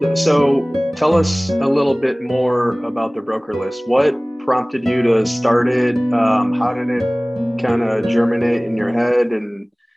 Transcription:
\new Staff \with { instrumentName = "Nylon-string guitar" } { \time 6/8 \key b \minor \tempo 4. = 54 << { cis''8 b'8 cis''16 d''16 e''8 cis''8 ais'8 | b'4. <fis' b'>4. | <b' e''>4. <b' d''>4. | <ais' cis''>4 <fis' ais'>8 <ais' cis''>4. | } \\ { e8 <b g'>4 fis,8 <ais fis'>4 | b,8 <b d'>4. <b d'>4 | b,8 b8 d'8 b8 d'8 b8 | b,8 ais8 e'8 ais8 e'8 ais8 | } >> }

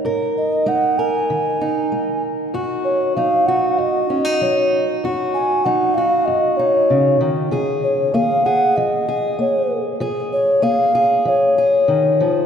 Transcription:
<<
  \new Staff \with { instrumentName = "Ocarina" } { \time 4/4 \key dis \minor \tempo 4 = 96 r8 dis''8 fis''8 gis''2 r8 | r8 cis''8 eis''8 fis''8 dis''4 cis''8. r16 | r8 gis''8 fis''8 eis''8 dis''8 cis''4 r8 | r8 cis''8 eis''8 fis''8 dis''4 cis''8. r16 |
r8 cis''8 eis''4 cis''4. r8 | }
  \new Staff \with { instrumentName = "Steel-string acoustic guitar" } { \time 4/4 \key dis \minor << { ais'4 dis'8 ais'4 dis'4. | fis'4 dis'8 fis'4 cis'16 dis'4~ dis'16 | fis'4 dis'8 fis'4 dis'4. | gis'4 gis'8 gis'4 gis'4. |
gis'4 gis'8 gis'4 gis'4. | } \\ { gis,4 gis4 dis4 gis4 | fis,4 fis4 fis,4 fis4 | fis,4 fis4 fis,4 cis8 dis8 | eis4 ais4 eis4 ais4 |
eis4 ais4 eis4 dis8 eis8 | } >> }
>>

